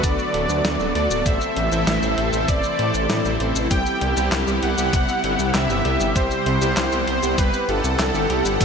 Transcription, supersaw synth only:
0, 0, Header, 1, 2, 480
1, 0, Start_track
1, 0, Tempo, 612245
1, 986, Time_signature, 4, 2, 24, 8
1, 6776, End_track
2, 0, Start_track
2, 0, Title_t, "Supersaw synth"
2, 0, Program_c, 0, 81
2, 27, Note_on_c, 0, 74, 121
2, 738, Note_off_c, 0, 74, 0
2, 747, Note_on_c, 0, 74, 107
2, 970, Note_off_c, 0, 74, 0
2, 987, Note_on_c, 0, 76, 123
2, 1947, Note_on_c, 0, 74, 107
2, 1975, Note_off_c, 0, 76, 0
2, 2636, Note_off_c, 0, 74, 0
2, 2904, Note_on_c, 0, 79, 121
2, 3354, Note_off_c, 0, 79, 0
2, 3627, Note_on_c, 0, 78, 127
2, 4346, Note_on_c, 0, 76, 111
2, 4368, Note_off_c, 0, 78, 0
2, 4827, Note_on_c, 0, 72, 105
2, 4841, Note_off_c, 0, 76, 0
2, 5538, Note_off_c, 0, 72, 0
2, 5547, Note_on_c, 0, 72, 99
2, 5786, Note_on_c, 0, 71, 105
2, 5794, Note_off_c, 0, 72, 0
2, 6027, Note_on_c, 0, 69, 104
2, 6034, Note_off_c, 0, 71, 0
2, 6735, Note_off_c, 0, 69, 0
2, 6745, Note_on_c, 0, 69, 98
2, 6776, Note_off_c, 0, 69, 0
2, 6776, End_track
0, 0, End_of_file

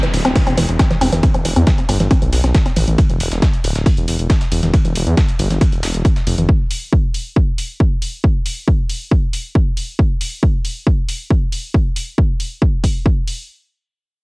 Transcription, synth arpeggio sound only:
0, 0, Header, 1, 2, 480
1, 0, Start_track
1, 0, Tempo, 437956
1, 1349, Time_signature, 4, 2, 24, 8
1, 15599, End_track
2, 0, Start_track
2, 0, Title_t, "Synth arpeggio sound"
2, 0, Program_c, 0, 84
2, 33, Note_on_c, 0, 52, 77
2, 58, Note_off_c, 0, 52, 0
2, 273, Note_on_c, 0, 60, 99
2, 298, Note_off_c, 0, 60, 0
2, 389, Note_on_c, 0, 52, 87
2, 416, Note_off_c, 0, 52, 0
2, 513, Note_on_c, 0, 60, 109
2, 575, Note_off_c, 0, 60, 0
2, 630, Note_on_c, 0, 52, 77
2, 656, Note_off_c, 0, 52, 0
2, 870, Note_on_c, 0, 60, 100
2, 896, Note_off_c, 0, 60, 0
2, 994, Note_on_c, 0, 52, 78
2, 1018, Note_off_c, 0, 52, 0
2, 1109, Note_on_c, 0, 60, 105
2, 1175, Note_off_c, 0, 60, 0
2, 1234, Note_on_c, 0, 52, 77
2, 1258, Note_off_c, 0, 52, 0
2, 1473, Note_on_c, 0, 60, 97
2, 1498, Note_off_c, 0, 60, 0
2, 1590, Note_on_c, 0, 52, 73
2, 1616, Note_off_c, 0, 52, 0
2, 1713, Note_on_c, 0, 60, 98
2, 1775, Note_off_c, 0, 60, 0
2, 1830, Note_on_c, 0, 52, 78
2, 1856, Note_off_c, 0, 52, 0
2, 2070, Note_on_c, 0, 60, 100
2, 2096, Note_off_c, 0, 60, 0
2, 2194, Note_on_c, 0, 52, 76
2, 2219, Note_off_c, 0, 52, 0
2, 2310, Note_on_c, 0, 60, 107
2, 2376, Note_off_c, 0, 60, 0
2, 2434, Note_on_c, 0, 52, 80
2, 2458, Note_off_c, 0, 52, 0
2, 2674, Note_on_c, 0, 60, 100
2, 2698, Note_off_c, 0, 60, 0
2, 2790, Note_on_c, 0, 52, 83
2, 2816, Note_off_c, 0, 52, 0
2, 2914, Note_on_c, 0, 60, 102
2, 2976, Note_off_c, 0, 60, 0
2, 3030, Note_on_c, 0, 52, 77
2, 3056, Note_off_c, 0, 52, 0
2, 15599, End_track
0, 0, End_of_file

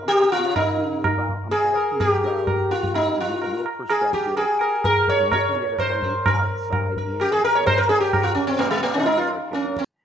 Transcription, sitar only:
0, 0, Header, 1, 2, 480
1, 0, Start_track
1, 0, Tempo, 476948
1, 562, Time_signature, 3, 2, 24, 8
1, 4877, Tempo, 468750
1, 9997, End_track
2, 0, Start_track
2, 0, Title_t, "Sitar"
2, 0, Program_c, 0, 104
2, 80, Note_on_c, 0, 67, 99
2, 318, Note_off_c, 0, 67, 0
2, 322, Note_on_c, 0, 65, 91
2, 561, Note_off_c, 0, 65, 0
2, 565, Note_on_c, 0, 63, 69
2, 576, Note_on_c, 0, 70, 38
2, 794, Note_off_c, 0, 70, 0
2, 1051, Note_on_c, 0, 70, 31
2, 1247, Note_off_c, 0, 63, 0
2, 1272, Note_off_c, 0, 70, 0
2, 1523, Note_on_c, 0, 68, 83
2, 1780, Note_on_c, 0, 70, 34
2, 1997, Note_off_c, 0, 70, 0
2, 2014, Note_off_c, 0, 68, 0
2, 2018, Note_on_c, 0, 67, 87
2, 2255, Note_on_c, 0, 70, 40
2, 2475, Note_off_c, 0, 70, 0
2, 2491, Note_on_c, 0, 70, 32
2, 2713, Note_off_c, 0, 70, 0
2, 2728, Note_on_c, 0, 65, 70
2, 2755, Note_off_c, 0, 67, 0
2, 2967, Note_off_c, 0, 65, 0
2, 2971, Note_on_c, 0, 63, 80
2, 3216, Note_off_c, 0, 63, 0
2, 3225, Note_on_c, 0, 65, 77
2, 3452, Note_on_c, 0, 70, 35
2, 3662, Note_off_c, 0, 65, 0
2, 3671, Note_off_c, 0, 70, 0
2, 3927, Note_on_c, 0, 68, 77
2, 4160, Note_off_c, 0, 68, 0
2, 4164, Note_on_c, 0, 67, 71
2, 4395, Note_off_c, 0, 67, 0
2, 4399, Note_on_c, 0, 68, 80
2, 4640, Note_on_c, 0, 70, 38
2, 4861, Note_off_c, 0, 70, 0
2, 4880, Note_on_c, 0, 70, 88
2, 4891, Note_off_c, 0, 68, 0
2, 5128, Note_off_c, 0, 70, 0
2, 5132, Note_on_c, 0, 73, 96
2, 5357, Note_off_c, 0, 73, 0
2, 5369, Note_on_c, 0, 73, 82
2, 5845, Note_off_c, 0, 73, 0
2, 5849, Note_on_c, 0, 72, 81
2, 6096, Note_on_c, 0, 70, 35
2, 6316, Note_off_c, 0, 70, 0
2, 6340, Note_on_c, 0, 70, 74
2, 6343, Note_off_c, 0, 72, 0
2, 7014, Note_off_c, 0, 70, 0
2, 7060, Note_on_c, 0, 70, 37
2, 7278, Note_off_c, 0, 70, 0
2, 7298, Note_on_c, 0, 67, 86
2, 7405, Note_off_c, 0, 67, 0
2, 7411, Note_on_c, 0, 68, 91
2, 7534, Note_off_c, 0, 68, 0
2, 7538, Note_on_c, 0, 70, 90
2, 7649, Note_on_c, 0, 73, 84
2, 7657, Note_off_c, 0, 70, 0
2, 7759, Note_off_c, 0, 73, 0
2, 7763, Note_on_c, 0, 72, 99
2, 7878, Note_on_c, 0, 70, 84
2, 7889, Note_off_c, 0, 72, 0
2, 7991, Note_off_c, 0, 70, 0
2, 7995, Note_on_c, 0, 68, 97
2, 8106, Note_off_c, 0, 68, 0
2, 8110, Note_on_c, 0, 67, 74
2, 8341, Note_off_c, 0, 67, 0
2, 8345, Note_on_c, 0, 65, 83
2, 8458, Note_off_c, 0, 65, 0
2, 8462, Note_on_c, 0, 61, 75
2, 8585, Note_off_c, 0, 61, 0
2, 8589, Note_on_c, 0, 60, 85
2, 8709, Note_on_c, 0, 58, 80
2, 8721, Note_off_c, 0, 60, 0
2, 8826, Note_off_c, 0, 58, 0
2, 8830, Note_on_c, 0, 56, 86
2, 8948, Note_off_c, 0, 56, 0
2, 8954, Note_on_c, 0, 58, 71
2, 9069, Note_on_c, 0, 61, 76
2, 9082, Note_off_c, 0, 58, 0
2, 9108, Note_off_c, 0, 61, 0
2, 9108, Note_on_c, 0, 63, 62
2, 9126, Note_on_c, 0, 61, 72
2, 9141, Note_off_c, 0, 63, 0
2, 9166, Note_on_c, 0, 65, 62
2, 9187, Note_off_c, 0, 61, 0
2, 9191, Note_on_c, 0, 63, 85
2, 9199, Note_off_c, 0, 65, 0
2, 9307, Note_on_c, 0, 65, 67
2, 9320, Note_off_c, 0, 63, 0
2, 9425, Note_off_c, 0, 65, 0
2, 9680, Note_on_c, 0, 70, 34
2, 9688, Note_on_c, 0, 61, 64
2, 9901, Note_off_c, 0, 70, 0
2, 9906, Note_off_c, 0, 61, 0
2, 9928, Note_on_c, 0, 70, 33
2, 9937, Note_on_c, 0, 60, 63
2, 9997, Note_off_c, 0, 60, 0
2, 9997, Note_off_c, 0, 70, 0
2, 9997, End_track
0, 0, End_of_file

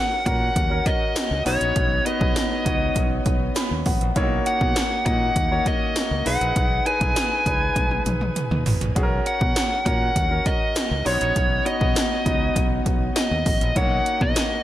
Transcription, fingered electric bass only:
0, 0, Header, 1, 2, 480
1, 0, Start_track
1, 0, Key_signature, 5, "major"
1, 0, Tempo, 600000
1, 1409, Time_signature, 4, 2, 24, 8
1, 11705, End_track
2, 0, Start_track
2, 0, Title_t, "Fingered electric bass"
2, 0, Program_c, 0, 33
2, 210, Note_on_c, 0, 46, 95
2, 389, Note_off_c, 0, 46, 0
2, 448, Note_on_c, 0, 39, 105
2, 628, Note_off_c, 0, 39, 0
2, 1048, Note_on_c, 0, 37, 95
2, 1138, Note_off_c, 0, 37, 0
2, 1168, Note_on_c, 0, 35, 96
2, 1258, Note_off_c, 0, 35, 0
2, 1287, Note_on_c, 0, 34, 92
2, 1378, Note_off_c, 0, 34, 0
2, 1407, Note_on_c, 0, 35, 104
2, 1588, Note_off_c, 0, 35, 0
2, 1769, Note_on_c, 0, 35, 97
2, 1859, Note_off_c, 0, 35, 0
2, 2128, Note_on_c, 0, 37, 97
2, 2308, Note_off_c, 0, 37, 0
2, 2366, Note_on_c, 0, 35, 102
2, 2547, Note_off_c, 0, 35, 0
2, 2607, Note_on_c, 0, 35, 98
2, 2788, Note_off_c, 0, 35, 0
2, 2970, Note_on_c, 0, 39, 85
2, 3059, Note_off_c, 0, 39, 0
2, 3089, Note_on_c, 0, 33, 87
2, 3179, Note_off_c, 0, 33, 0
2, 3209, Note_on_c, 0, 34, 91
2, 3299, Note_off_c, 0, 34, 0
2, 3329, Note_on_c, 0, 35, 103
2, 3509, Note_off_c, 0, 35, 0
2, 3688, Note_on_c, 0, 47, 93
2, 3778, Note_off_c, 0, 47, 0
2, 4047, Note_on_c, 0, 46, 96
2, 4228, Note_off_c, 0, 46, 0
2, 4288, Note_on_c, 0, 39, 96
2, 4468, Note_off_c, 0, 39, 0
2, 4889, Note_on_c, 0, 37, 86
2, 4979, Note_off_c, 0, 37, 0
2, 5009, Note_on_c, 0, 35, 101
2, 5099, Note_off_c, 0, 35, 0
2, 5128, Note_on_c, 0, 34, 89
2, 5218, Note_off_c, 0, 34, 0
2, 5249, Note_on_c, 0, 35, 101
2, 5429, Note_off_c, 0, 35, 0
2, 5609, Note_on_c, 0, 35, 101
2, 5699, Note_off_c, 0, 35, 0
2, 5969, Note_on_c, 0, 37, 84
2, 6149, Note_off_c, 0, 37, 0
2, 6208, Note_on_c, 0, 35, 94
2, 6388, Note_off_c, 0, 35, 0
2, 6447, Note_on_c, 0, 35, 90
2, 6628, Note_off_c, 0, 35, 0
2, 6809, Note_on_c, 0, 39, 90
2, 6899, Note_off_c, 0, 39, 0
2, 6928, Note_on_c, 0, 33, 92
2, 7018, Note_off_c, 0, 33, 0
2, 7048, Note_on_c, 0, 34, 76
2, 7138, Note_off_c, 0, 34, 0
2, 7170, Note_on_c, 0, 35, 95
2, 7349, Note_off_c, 0, 35, 0
2, 7528, Note_on_c, 0, 47, 91
2, 7618, Note_off_c, 0, 47, 0
2, 7889, Note_on_c, 0, 46, 93
2, 8069, Note_off_c, 0, 46, 0
2, 8128, Note_on_c, 0, 39, 95
2, 8308, Note_off_c, 0, 39, 0
2, 8730, Note_on_c, 0, 37, 91
2, 8819, Note_off_c, 0, 37, 0
2, 8848, Note_on_c, 0, 35, 94
2, 8938, Note_off_c, 0, 35, 0
2, 8971, Note_on_c, 0, 34, 94
2, 9060, Note_off_c, 0, 34, 0
2, 9090, Note_on_c, 0, 35, 101
2, 9269, Note_off_c, 0, 35, 0
2, 9448, Note_on_c, 0, 35, 94
2, 9538, Note_off_c, 0, 35, 0
2, 9808, Note_on_c, 0, 37, 91
2, 9988, Note_off_c, 0, 37, 0
2, 10049, Note_on_c, 0, 35, 98
2, 10229, Note_off_c, 0, 35, 0
2, 10289, Note_on_c, 0, 35, 96
2, 10469, Note_off_c, 0, 35, 0
2, 10650, Note_on_c, 0, 39, 89
2, 10740, Note_off_c, 0, 39, 0
2, 10769, Note_on_c, 0, 33, 91
2, 10859, Note_off_c, 0, 33, 0
2, 10889, Note_on_c, 0, 34, 92
2, 10979, Note_off_c, 0, 34, 0
2, 11010, Note_on_c, 0, 35, 109
2, 11189, Note_off_c, 0, 35, 0
2, 11369, Note_on_c, 0, 47, 96
2, 11459, Note_off_c, 0, 47, 0
2, 11705, End_track
0, 0, End_of_file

